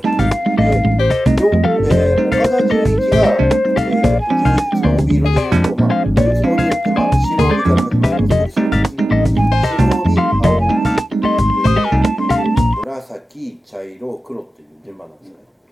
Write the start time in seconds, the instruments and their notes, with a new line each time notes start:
0.04 tine electric piano G3 A3 C4 D#4, clean electric guitar A3, flute A5, muted clean electric guitar stroke, cajon slap
0.19 fingered electric bass G#1, clean electric guitar G4 A4 F5, flute F5, cajon bass
0.31 muted clean electric guitar stroke, cajon slap
0.46 tine electric piano G3 A3 C4 D#4, clean electric guitar G#3, muted clean electric guitar stroke
0.57 fingered electric bass A1, clean electric guitar A3 G4 A4 D#5, flute F5, cajon slap
0.72 muted clean electric guitar stroke, cajon bass, cajon slap
0.84 fingered electric bass A1, clean electric guitar G#3
0.98 tenor saxophone G4, flute C5, muted clean electric guitar stroke
1.10 clean electric guitar G4 A4 D#5, muted clean electric guitar stroke, cajon bass
1.25 fingered electric bass C2, tine electric piano G3 A3 C4 D#4, clean electric guitar A3, flute D#5, muted clean electric guitar stroke, cajon bass
1.38 flute D#5, muted clean electric guitar stroke, cajon slap
1.52 fingered electric bass F2, tine electric piano G3 A3 C4 F4, clean electric guitar A3, muted clean electric guitar stroke
1.64 clean electric guitar F3 G4 A4 F5, flute A4, cajon slap
1.78 fingered electric bass G1, muted clean electric guitar stroke
1.90 fingered electric bass F1, clean electric guitar F3 G4 A4 D#5, flute C5, cajon bass
2.05 muted clean electric guitar stroke
2.17 tine electric piano G3 A3 C4 D#4, clean electric guitar A3, muted clean electric guitar stroke, cajon slap
2.32 clean electric guitar G4 A4 F5, flute C5, muted fingered electric bass stroke, cajon bass
2.44 muted clean electric guitar stroke, cajon slap
2.59 tine electric piano G3 A3 C4 D#4, clean electric guitar G#3, muted clean electric guitar stroke
2.70 clean electric guitar A3 G4 A4 D#5, flute A4, muted fingered electric bass stroke, cajon slap
2.85 fingered electric bass G#1, muted clean electric guitar stroke, cajon bass, cajon slap
2.97 flute C5, muted clean electric guitar stroke, cajon slap
3.11 fingered electric bass A1, clean electric guitar A3, tenor saxophone G4, muted clean electric guitar stroke, cajon bass
3.23 clean electric guitar G#3 G4 A4 D#5, flute C5
3.38 fingered electric bass C2, tine electric piano G3 A3 C4 D4, muted clean electric guitar stroke
3.51 clean electric guitar A3, cajon slap
3.65 tine electric piano G3 A3 C4 D#4, muted clean electric guitar stroke
3.76 clean electric guitar G4 A4 F5, flute F5, muted clean electric guitar stroke, cajon bass
3.92 clean electric guitar A3, muted clean electric guitar stroke
4.03 fingered electric bass A#1, clean electric guitar A#3 G#4 C5 D5, cajon bass
4.19 flute G#5, muted clean electric guitar stroke
4.30 tine electric piano F3 G#3 C4 D4, clean electric guitar C4, muted clean electric guitar stroke, cajon slap
4.45 fingered electric bass C2, clean electric guitar G#4 C5 F5, cajon bass
4.57 muted clean electric guitar stroke, cajon slap
4.72 tine electric piano F3 G#3 C4 D4, clean electric guitar G#3, muted clean electric guitar stroke
4.83 fingered electric bass D2, clean electric guitar A#3 G#4 C5 D5, cajon slap
4.98 muted clean electric guitar stroke, cajon bass, cajon slap
5.10 fingered electric bass D2, clean electric guitar G#3, cajon slap
5.25 tenor saxophone G#4, muted clean electric guitar stroke
5.36 clean electric guitar G#4 C5 D5, muted clean electric guitar stroke, cajon bass
5.51 fingered electric bass F2, tine electric piano F3 G#3 C4 D4, clean electric guitar A#3, cajon bass
5.64 muted clean electric guitar stroke, cajon slap
5.78 fingered electric bass A#2, tine electric piano F3 G#3 C4 D4, clean electric guitar A#3, muted clean electric guitar stroke
5.90 clean electric guitar G#3 G#4 C5 F5, cajon slap
6.05 fingered electric bass G#1, muted clean electric guitar stroke
6.17 fingered electric bass A#1, clean electric guitar A#3 G#4 C5 D5, flute D5, cajon bass
6.32 muted clean electric guitar stroke
6.43 tine electric piano F3 G#3 C4 D4, clean electric guitar C4, flute F5, muted clean electric guitar stroke, cajon slap
6.58 clean electric guitar G#4 C5 F5, muted fingered electric bass stroke, cajon bass
6.70 muted clean electric guitar stroke, cajon slap
6.85 tine electric piano F3 G#3 C4 D4, clean electric guitar G#3, muted clean electric guitar stroke
6.96 clean electric guitar A#3 G#4 C5 D5, flute G#5, muted fingered electric bass stroke, cajon slap
7.11 fingered electric bass C2, muted clean electric guitar stroke, cajon bass, cajon slap
7.24 flute A#5, muted clean electric guitar stroke, cajon slap
7.38 fingered electric bass D2, clean electric guitar A#3, tenor saxophone G#4, flute C6, muted clean electric guitar stroke, cajon bass
7.50 clean electric guitar G#3 G#4 C5 D5
7.59 flute D6
7.65 fingered electric bass F2, tine electric piano F3 G#3 C4 D4, muted clean electric guitar stroke, cajon slap
7.77 clean electric guitar A#3, cajon slap
7.91 fingered electric bass A#2, tine electric piano F3 G#3 C4 D4, muted clean electric guitar stroke
8.03 clean electric guitar G#4 C5 F5, muted clean electric guitar stroke, cajon bass
8.18 fingered electric bass G1, clean electric guitar A#3, muted clean electric guitar stroke
8.30 fingered electric bass F1, clean electric guitar F3 G4 A4 D#5, cajon bass
8.45 muted clean electric guitar stroke
8.57 tine electric piano G3 A3 C4 D#4, clean electric guitar A3, muted clean electric guitar stroke, cajon slap
8.72 fingered electric bass G#1, clean electric guitar G4 A4 F5, cajon bass
8.84 muted clean electric guitar stroke, cajon slap
8.98 tine electric piano G3 A3 C4 D#4, clean electric guitar G#3, muted clean electric guitar stroke
9.10 fingered electric bass A1, clean electric guitar A3 G4 A4 D#5, cajon slap
9.25 muted clean electric guitar stroke, cajon bass, cajon slap
9.37 fingered electric bass A1, clean electric guitar G#3, flute G#5, cajon slap
9.52 tenor saxophone C5, muted clean electric guitar stroke
9.63 clean electric guitar G4 A4 D#5, flute A5, muted clean electric guitar stroke, cajon bass
9.78 fingered electric bass C2, tine electric piano G3 A3 C4 D#4, clean electric guitar A3, cajon bass
9.90 muted clean electric guitar stroke, cajon slap
10.05 fingered electric bass F2, tine electric piano G3 A3 C4 D#4, clean electric guitar A3, muted clean electric guitar stroke
10.16 clean electric guitar F3 G4 A4 F5, flute C6, cajon slap
10.32 fingered electric bass G1, muted clean electric guitar stroke
10.43 fingered electric bass F1, clean electric guitar F3 G4 A4 D#5, flute C6, cajon bass
10.60 flute G#5, muted clean electric guitar stroke
10.69 tine electric piano G3 A3 C4 D#4, clean electric guitar A3, muted clean electric guitar stroke, cajon slap
10.77 flute A5
10.85 clean electric guitar G4 A4 F5, muted fingered electric bass stroke, cajon bass
10.97 muted clean electric guitar stroke, cajon slap
11.11 tine electric piano G3 A3 C4 D#4, clean electric guitar G#3, muted clean electric guitar stroke
11.23 clean electric guitar A3 G4 A4 D#5, flute C6, muted fingered electric bass stroke, cajon slap
11.38 fingered electric bass G#1, muted clean electric guitar stroke, cajon bass, cajon slap
11.50 muted clean electric guitar stroke, cajon slap
11.64 fingered electric bass A1, clean electric guitar A3, tenor saxophone C5, flute D#6, muted clean electric guitar stroke, cajon bass
11.76 clean electric guitar G#3 G4 A4 D#5, cajon slap
11.85 flute G#5
11.91 fingered electric bass C2, tine electric piano G3 A3 C4 D#4, muted clean electric guitar stroke
12.02 clean electric guitar A3, flute A5, cajon slap
12.18 tine electric piano G3 A3 C4 D4, flute C6, muted clean electric guitar stroke
12.29 clean electric guitar G4 A4 F5, muted clean electric guitar stroke, cajon bass
12.38 flute A5
12.44 clean electric guitar A3, muted clean electric guitar stroke
12.56 fingered electric bass A#1, clean electric guitar A#3, flute A#5, cajon bass
12.73 flute C6, muted clean electric guitar stroke